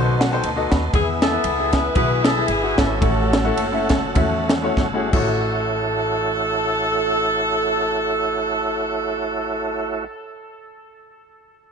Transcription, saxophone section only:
Already playing: A3 C#4 F#4
0.94 B3 E4 G#4
1.21 E4 A4
1.72 B4
1.95 E4 G#4 B4
2.25 A4
2.48 G#4
2.79 C#4 F#4 A4
5.13 A4

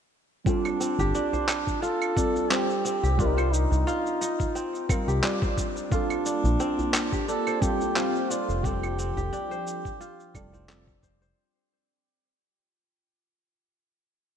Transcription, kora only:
0.47 C4
0.80 C4
0.99 G4
1.15 D4
1.33 C5
1.82 F4
2.16 D4
2.51 C4
2.85 C4
3.03 G4
3.19 D4
3.37 C5
3.87 F4
4.21 D#4
4.55 C4
4.89 C4
5.08 G4
5.24 D4
5.42 C5
5.92 F4
6.26 D4
6.60 C4
6.94 C4
7.13 G4
7.28 D4
7.47 C5
7.96 F4
8.30 D4
8.64 C4
8.99 C4
9.17 G4
9.33 D4
9.51 C5
10.01 F4
10.35 D4
10.53 C4
10.69 A4
11.03 C5
11.22 C5

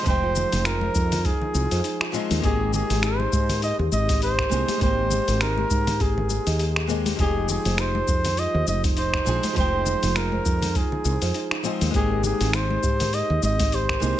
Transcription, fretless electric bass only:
0.06 F1
0.53 F1
0.95 F2
1.55 C2
1.72 F2
2.31 D#2
2.44 G#1
2.90 G#1
3.33 G#2
3.79 D#2
3.92 G#1
4.52 C2
4.81 G#1
5.28 G#1
5.71 G#2
6.00 G#1
6.47 D#2
7.19 F1
7.65 F1
8.08 F2
8.54 D#2
8.67 F1
9.27 A#1
9.57 F1
10.03 F1
10.46 F2
11.05 C2
11.22 F2
11.81 D#2
11.94 G#1
12.41 G#1
12.83 G#2
13.30 D#2
13.43 G#1
14.02 C2

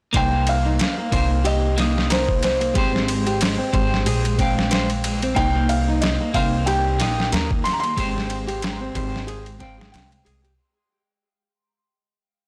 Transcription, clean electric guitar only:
0.13 A#3 D#4 C5
1.11 A#3 D#4 C5
1.77 A#3 D#4 D#5
2.74 G#3 G4 C5
3.73 G#3 G4 C5
4.38 G#3 F5 G5
5.35 A#3 D#4 C5
6.34 A#3 D#4 C5
6.99 A#3 D#4 D#5
7.97 G#3 G4 C5
8.95 G#3 G4 C5
9.59 G#3 F5 G5

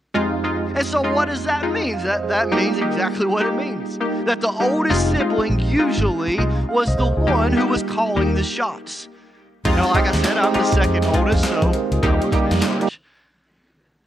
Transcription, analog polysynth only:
0.14 G#3 D#4 F4
0.44 G#3 D#4 F4
1.03 G#3 D#4 F4
1.63 G#3 D#4 F4
2.52 A#3 D#4 G4
2.81 A#3 D#4 G4
3.40 A#3 D#4 G4
4.01 A#3 D#4 G4
4.60 A#3 D#4 G4
4.90 G#3 D#4 F4
5.20 G#3 D#4 F4
5.79 G#3 D#4 F4
6.38 G#3 D#4 F4
7.27 A#3 D#4 G4
7.57 A#3 D#4 G4
8.16 A#3 D#4 G4
9.65 G#3 D#4 F4
9.94 G#3 D#4 F4
10.54 G#3 D#4 F4
11.14 G#3 D#4 F4
12.03 A#3 D#4 G4
12.32 A#3 D#4 G4

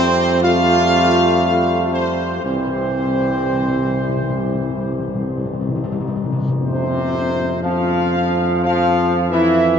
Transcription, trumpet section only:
Already playing: C5
0.43 F5
1.93 C5
2.45 C5
6.58 C5
7.63 F5
8.64 F5
9.31 E5

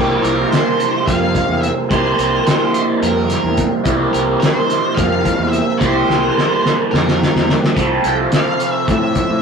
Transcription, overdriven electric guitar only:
Already playing: C3 G3 A#3 E4
0.00 G4
1.89 C3 G3 A#3 E4 G4
3.84 C3 G3 A#3 E4 G4
5.80 C3 G3 A#3 E4 G4
7.75 C3 F3 C4 F4 A4

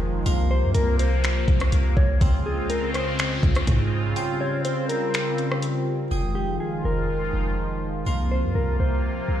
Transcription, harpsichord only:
Already playing: G#4 G5 D#6
0.26 A#4 F5 C6
2.21 C4 C6
4.16 C5 G5
6.11 G#4 G5 D#6
8.07 A#4 F5 C6

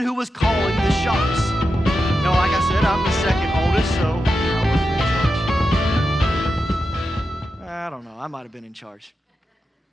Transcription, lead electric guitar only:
0.44 A4
0.79 G4
1.15 E5
1.86 D5
2.23 C#5
2.34 C#5
2.81 B4
3.06 A4
3.31 G4
4.28 A4
4.64 G4
5.01 E5
5.25 D5
5.49 C#5
5.73 D5
6.22 E5

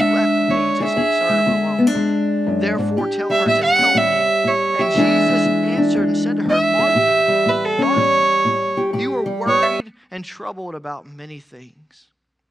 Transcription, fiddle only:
0.00 E5
0.50 C#5
0.84 E5
3.31 E5
3.48 E5
3.63 F#5
3.98 E5
4.48 C#5
4.81 E5
6.50 E5
7.49 B4
7.65 A4
7.82 C#5
9.48 C#5
9.63 E5

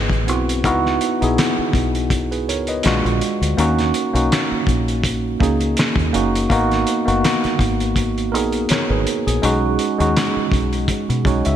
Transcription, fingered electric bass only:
0.10 A1
0.29 B1
0.65 C#2
1.22 A#1
1.59 muted fingered electric bass stroke
1.74 B1
2.49 C#2
2.85 A#1
3.05 A#1
3.41 D2
3.58 D#2
4.15 B1
4.52 muted fingered electric bass stroke
4.68 A#1
5.41 C#2
5.96 D#2
6.15 F#1
6.51 G#1
7.08 F#1
7.44 muted fingered electric bass stroke
7.60 G#1
8.34 A#1
8.70 muted fingered electric bass stroke
8.90 G#1
9.27 A#1
9.43 B1
10.00 D#2
10.36 muted fingered electric bass stroke
10.52 B1
11.10 B2
11.26 B1
11.46 C#2

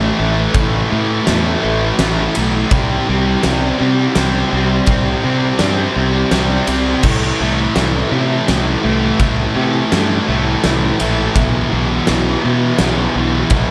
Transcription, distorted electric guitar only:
Already playing: A2 E3 A3
0.19 A2 E3 A3
0.54 A2 E3 A3
0.91 A2 E3 A3
1.26 A2 E3 A3
1.62 A2 E3 A3
1.99 A2 E3 A3
2.36 A2 E3 A3
2.71 C3 G3 C4
3.08 C3 G3 C4
3.43 C3 G3 C4
3.79 C3 G3 C4
4.15 C3 G3 C4
4.51 C3 G3 C4
4.87 C3 G3 C4
5.23 C3 G3 C4
5.59 C3 G3 C4
5.96 C3 G3 C4
6.32 C3 G3 C4
6.68 C3 G3 C4
7.05 A2 E3 A3
7.41 A2 E3 A3
7.75 A2 E3 A3
8.11 A2 E3 A3
8.47 A2 E3 A3
8.83 A2 E3 A3
9.21 A2 E3 A3
9.55 A2 E3 A3
9.92 A2 E3 A3
10.27 A2 E3 A3
10.63 A2 E3 A3
10.99 A2 E3 A3
11.35 E2 B2 E3
11.70 E2 B2 E3
12.07 E2 B2 E3
12.43 E2 B2 E3
12.80 E2 B2 E3
13.15 E2 B2 E3
13.51 E2 B2 E3

